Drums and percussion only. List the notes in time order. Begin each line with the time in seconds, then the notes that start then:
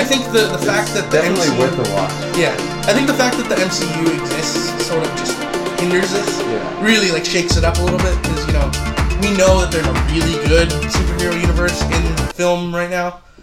0.00 snare, closed hi-hat
0.13 snare, closed hi-hat, tambourine
0.25 snare, closed hi-hat
0.37 snare, open hi-hat, tambourine
0.50 closed hi-hat
0.62 snare, closed hi-hat, tambourine
0.74 closed hi-hat
0.86 open hi-hat, tambourine
0.99 closed hi-hat
1.11 snare, closed hi-hat, tambourine
1.23 closed hi-hat
1.35 snare, open hi-hat, tambourine
1.48 closed hi-hat
1.60 snare, closed hi-hat, tambourine
1.73 closed hi-hat
1.85 open hi-hat, tambourine
1.97 snare, closed hi-hat
2.09 snare, closed hi-hat, tambourine
2.22 snare, closed hi-hat
2.34 snare, open hi-hat, tambourine
2.46 closed hi-hat
2.58 snare, closed hi-hat, tambourine
2.71 snare, closed hi-hat
2.83 open hi-hat, tambourine
2.96 snare, closed hi-hat
3.07 snare, closed hi-hat, open hi-hat
3.20 closed hi-hat
3.32 snare, open hi-hat, tambourine
3.45 snare, closed hi-hat
3.57 snare, closed hi-hat, tambourine
3.69 closed hi-hat
3.82 snare, open hi-hat, tambourine
3.94 closed hi-hat
4.06 snare, closed hi-hat, tambourine
4.18 snare, closed hi-hat
4.31 snare, open hi-hat, tambourine
4.43 closed hi-hat
4.55 snare, closed hi-hat, tambourine
4.68 closed hi-hat
4.80 snare, open hi-hat, tambourine
4.92 closed hi-hat
5.04 snare, closed hi-hat, tambourine
5.17 closed hi-hat
5.29 snare, open hi-hat, tambourine
5.41 closed hi-hat
5.53 snare, closed hi-hat, tambourine
5.66 snare, closed hi-hat
5.78 snare, open hi-hat, tambourine
5.91 snare, closed hi-hat
6.03 snare, closed hi-hat, tambourine
6.15 snare, closed hi-hat
6.27 snare, open hi-hat, tambourine
6.40 snare, closed hi-hat
7.50 kick, closed hi-hat, tambourine, shekere
7.63 closed hi-hat, shekere
7.75 open hi-hat, tambourine, shekere
7.87 closed hi-hat, claves, shekere
7.99 kick, snare, clap, closed hi-hat, tambourine, shekere
8.12 snare, closed hi-hat, shekere
8.24 open hi-hat, tambourine, claves, shekere
8.37 closed hi-hat, shekere
8.49 kick, closed hi-hat, tambourine, shekere
8.61 closed hi-hat, shekere
8.73 open hi-hat, tambourine, claves, shekere
8.86 closed hi-hat, shekere
8.98 kick, snare, clap, closed hi-hat, tambourine, shekere
9.10 closed hi-hat, claves, shekere
9.22 open hi-hat, tambourine, shekere
9.34 closed hi-hat, shekere
9.47 kick, closed hi-hat, tambourine, shekere
9.59 closed hi-hat, claves, shekere
9.72 open hi-hat, tambourine, shekere
9.84 closed hi-hat, shekere
9.96 kick, snare, clap, closed hi-hat, tambourine, claves, shekere
10.08 snare, closed hi-hat, shekere
10.21 open hi-hat, tambourine, shekere
10.33 closed hi-hat, shekere
10.45 kick, closed hi-hat, tambourine, claves, shekere
10.58 snare, closed hi-hat, shekere
10.70 open hi-hat, tambourine, shekere
10.82 closed hi-hat, claves, shekere
10.94 kick, snare, clap, closed hi-hat, open hi-hat, shekere
11.07 closed hi-hat, shekere
11.19 snare, open hi-hat, tambourine, shekere
11.32 snare, closed hi-hat, claves, shekere
11.43 kick, closed hi-hat, tambourine, shekere
11.56 closed hi-hat, shekere
11.68 open hi-hat, tambourine, claves, shekere
11.81 closed hi-hat, shekere
11.93 kick, snare, clap, closed hi-hat, tambourine, shekere
12.05 snare, closed hi-hat, shekere
12.17 open hi-hat, tambourine, claves, shekere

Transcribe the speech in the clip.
I think the the fact It's that the definitely MCU, worth a watch. yeah, I think the fact that the MCU exists sort of just hinders this. Yeah. really like shakes it up a little bit because you know we know that there's a really good superhero universe in film right now,